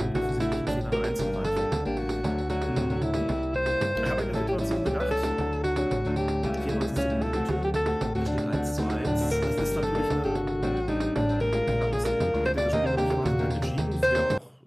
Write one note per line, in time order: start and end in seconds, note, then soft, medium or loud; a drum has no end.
0.00 0.11 A1 medium
0.00 0.12 A2 medium
0.00 0.35 A3 medium
0.00 0.36 E4 medium
0.00 0.36 F#4 medium
0.00 pandeiro medium
0.14 0.59 A1 medium
0.14 0.64 D3 medium
0.14 0.39 F#4 medium
0.14 pandeiro medium
0.29 pandeiro soft
0.39 0.74 A3 medium
0.39 0.64 E4 medium
0.39 0.74 E4 medium
0.39 0.74 F#4 medium
0.39 pandeiro medium
0.52 pandeiro medium
0.66 1.11 A1 medium
0.66 1.17 A2 medium
0.66 0.79 D4 medium
0.66 pandeiro medium
0.81 pandeiro soft
0.92 1.08 A3 soft
0.92 1.08 E4 soft
0.92 1.08 F#4 medium
0.92 1.41 A#4 medium
0.92 pandeiro medium
1.04 pandeiro medium
1.18 1.63 G1 loud
1.18 1.69 G2 soft
1.18 1.44 G3 medium
1.18 1.44 A#3 medium
1.18 1.45 D4 medium
1.18 pandeiro medium
1.33 pandeiro soft
1.44 1.82 A4 medium
1.44 pandeiro medium
1.57 1.80 G3 medium
1.57 1.80 A#3 medium
1.57 1.80 D4 medium
1.57 pandeiro medium
1.72 1.83 D2 medium
1.72 2.22 D3 soft
1.72 pandeiro medium
1.85 2.24 A1 loud
1.85 2.20 G3 medium
1.85 2.20 A#3 medium
1.85 2.21 D4 medium
1.85 1.99 G4 medium
1.85 pandeiro soft
1.97 2.49 F#4 medium
1.97 pandeiro medium
2.09 pandeiro medium
2.23 2.69 D2 medium
2.23 2.74 D3 medium
2.23 2.39 F#3 medium
2.23 2.39 A3 medium
2.23 2.40 D4 medium
2.23 pandeiro medium
2.38 pandeiro soft
2.49 2.85 F#3 medium
2.49 2.85 A3 medium
2.49 2.85 D4 medium
2.49 3.04 F#4 medium
2.49 pandeiro medium
2.62 pandeiro medium
2.76 3.21 D2 medium
2.76 3.26 A2 medium
2.76 pandeiro medium
2.90 3.12 F#3 medium
2.90 3.12 A3 soft
2.90 3.12 D4 medium
2.90 pandeiro soft
3.02 3.55 E4 medium
3.02 pandeiro medium
3.14 3.63 G3 medium
3.14 3.63 A#3 soft
3.14 3.63 E4 medium
3.14 pandeiro medium
3.29 3.73 C2 medium
3.29 3.79 C3 medium
3.29 pandeiro medium
3.43 pandeiro soft
3.54 4.22 C5 loud
3.54 pandeiro medium
3.66 3.90 G3 soft
3.66 3.90 A#3 medium
3.66 3.90 E4 medium
3.66 pandeiro medium
3.81 3.92 G2 medium
3.81 4.31 G2 medium
3.81 pandeiro medium
3.95 4.33 A#1 medium
3.95 4.30 G3 medium
3.95 4.31 A#3 medium
3.95 4.31 E4 medium
3.95 pandeiro soft
4.06 pandeiro medium
4.18 4.34 A#4 medium
4.18 pandeiro medium
4.33 4.78 A1 medium
4.33 4.84 A2 medium
4.33 4.56 G3 medium
4.33 4.57 C#4 medium
4.33 4.57 E4 medium
4.33 4.47 A4 medium
4.33 pandeiro medium
4.47 4.54 G4 medium
4.47 pandeiro soft
4.58 4.95 G3 medium
4.58 4.95 C#4 medium
4.58 4.87 E4 medium
4.58 4.95 E4 medium
4.58 pandeiro medium
4.71 pandeiro medium
4.86 5.31 C#2 loud
4.86 5.37 E3 medium
4.86 4.99 G4 medium
4.86 pandeiro medium
5.00 5.22 G3 medium
5.00 5.22 C#4 medium
5.00 5.22 E4 medium
5.00 5.10 B4 medium
5.00 pandeiro soft
5.11 5.60 A4 loud
5.11 pandeiro medium
5.23 5.73 F#3 medium
5.23 5.73 A3 medium
5.23 5.74 D4 medium
5.23 pandeiro medium
5.38 5.83 D2 medium
5.38 5.89 D3 medium
5.38 pandeiro medium
5.52 pandeiro soft
5.63 6.13 F#4 medium
5.63 pandeiro medium
5.76 5.99 F#3 soft
5.76 5.99 A3 medium
5.76 6.00 D4 medium
5.76 pandeiro medium
5.91 6.02 A1 medium
5.91 6.41 A2 soft
5.91 pandeiro medium
6.05 6.45 D2 loud
6.05 6.40 F#3 medium
6.05 6.40 A3 medium
6.05 6.41 D4 medium
6.05 pandeiro soft
6.16 6.59 G4 medium
6.16 pandeiro medium
6.28 pandeiro medium
6.43 6.88 C#2 medium
6.43 6.94 C#3 medium
6.43 6.66 G3 medium
6.43 6.66 A3 medium
6.43 6.66 E4 medium
6.43 pandeiro medium
6.57 6.70 F#4 medium
6.57 pandeiro soft
6.69 7.05 G3 medium
6.69 7.05 A3 medium
6.69 7.05 E4 medium
6.69 pandeiro medium
6.81 pandeiro medium
6.96 7.41 C#2 loud
6.96 7.46 C#3 soft
6.96 7.24 C#4 medium
6.96 pandeiro medium
7.10 7.32 G3 medium
7.10 7.32 A3 medium
7.10 7.32 E4 medium
7.10 pandeiro soft
7.21 7.52 A4 medium
7.21 pandeiro medium
7.33 7.83 A3 medium
7.33 7.83 C4 medium
7.33 7.83 F#4 medium
7.33 pandeiro medium
7.48 7.93 D2 loud
7.48 7.98 D3 soft
7.48 7.63 F#4 medium
7.48 pandeiro medium
7.62 7.70 G4 medium
7.62 pandeiro soft
7.74 8.12 A4 medium
7.74 pandeiro medium
7.86 8.09 A3 medium
7.86 8.09 C4 medium
7.86 8.09 F#4 medium
7.86 pandeiro medium
8.01 8.12 A1 medium
8.01 8.51 A2 medium
8.01 pandeiro medium
8.15 8.37 D2 medium
8.15 8.50 A3 medium
8.15 8.50 C4 medium
8.15 8.27 F#4 medium
8.15 8.50 F#4 medium
8.15 pandeiro soft
8.26 8.52 D4 medium
8.26 pandeiro medium
8.38 pandeiro medium
8.53 8.98 D2 medium
8.53 9.04 D3 medium
8.53 8.69 A3 medium
8.53 8.69 C4 medium
8.53 8.81 D4 medium
8.53 8.70 F#4 medium
8.53 pandeiro medium
8.67 pandeiro soft
8.78 9.14 A3 medium
8.78 9.14 C4 medium
8.78 9.06 D#4 medium
8.78 9.15 F#4 medium
8.78 pandeiro medium
8.90 pandeiro medium
9.05 9.51 D2 medium
9.05 9.56 A2 medium
9.05 9.31 D4 medium
9.05 pandeiro medium
9.19 9.42 A3 medium
9.19 9.42 C4 medium
9.19 9.42 F#4 medium
9.19 pandeiro soft
9.30 9.85 A#4 loud
9.30 pandeiro soft
9.43 9.93 A#3 medium
9.43 9.93 D4 medium
9.43 pandeiro medium
9.58 10.03 G1 loud
9.58 10.09 G3 medium
9.58 pandeiro medium
9.71 pandeiro soft
9.83 10.23 A4 loud
9.83 pandeiro medium
9.95 10.19 A#3 medium
9.95 10.19 D4 medium
9.95 10.19 A4 medium
9.95 pandeiro medium
10.10 10.22 D2 medium
10.10 10.61 D3 medium
10.10 pandeiro medium
10.24 10.63 G1 loud
10.24 10.59 A#3 medium
10.24 10.60 D4 soft
10.24 10.37 G4 medium
10.24 10.60 A4 medium
10.24 pandeiro soft
10.35 10.90 F#4 loud
10.35 pandeiro medium
10.48 pandeiro medium
10.63 11.08 A1 medium
10.63 11.13 A2 medium
10.63 10.79 G3 medium
10.63 10.79 C4 medium
10.63 10.79 D4 medium
10.63 pandeiro medium
10.77 pandeiro soft
10.88 11.24 G3 medium
10.88 11.24 C4 medium
10.88 11.24 D4 medium
10.88 11.15 D#4 medium
10.88 pandeiro medium
11.00 pandeiro medium
11.15 11.60 A1 loud
11.15 11.66 A2 medium
11.15 11.40 D4 medium
11.15 pandeiro medium
11.29 11.51 G3 medium
11.29 11.51 C4 medium
11.29 11.51 D4 medium
11.29 pandeiro soft
11.40 11.94 A#4 loud
11.40 pandeiro soft
11.53 12.02 G#3 medium
11.53 12.02 D4 soft
11.53 12.03 F4 medium
11.53 pandeiro medium
11.67 12.12 A#1 loud
11.67 12.18 A#2 medium
11.67 pandeiro medium
11.81 pandeiro soft
11.93 12.06 G#4 medium
11.93 pandeiro medium
12.04 12.28 G#3 medium
12.04 12.28 D4 medium
12.04 12.29 F4 medium
12.04 12.45 A#4 loud
12.04 pandeiro medium
12.20 12.31 F2 medium
12.20 12.70 F3 soft
12.20 pandeiro medium
12.34 12.72 D2 medium
12.34 12.69 G#3 medium
12.34 12.69 D4 medium
12.34 12.69 F4 medium
12.34 pandeiro soft
12.45 12.52 C5 medium
12.45 pandeiro medium
12.57 12.74 D5 medium
12.57 pandeiro medium
12.72 13.17 D#2 medium
12.72 13.23 D#3 medium
12.72 12.88 A#3 medium
12.72 12.88 D4 medium
12.72 12.89 G4 medium
12.72 12.87 D#5 loud
12.72 pandeiro medium
12.86 12.96 C5 loud
12.86 pandeiro soft
12.97 13.23 A#3 medium
12.97 13.23 D4 medium
12.97 13.26 G4 medium
12.97 13.24 G4 medium
12.97 pandeiro medium
13.10 pandeiro medium
13.24 13.69 D#2 loud
13.24 13.75 A#2 medium
13.24 13.51 F#4 medium
13.24 pandeiro medium
13.39 13.61 A#3 medium
13.39 13.61 D4 medium
13.39 13.61 G4 medium
13.39 pandeiro soft
13.50 pandeiro medium
13.62 14.12 A#3 medium
13.62 14.12 C4 medium
13.62 14.12 G4 medium
13.62 pandeiro medium
13.77 14.22 D#2 loud
13.77 14.27 D#3 medium
13.77 pandeiro medium
13.91 pandeiro soft
14.03 14.38 C5 loud
14.03 pandeiro medium
14.15 14.38 A#3 medium
14.15 14.38 C4 medium
14.15 14.38 G4 medium
14.15 pandeiro medium
14.30 14.38 G2 loud
14.30 14.38 D#3 medium
14.30 pandeiro medium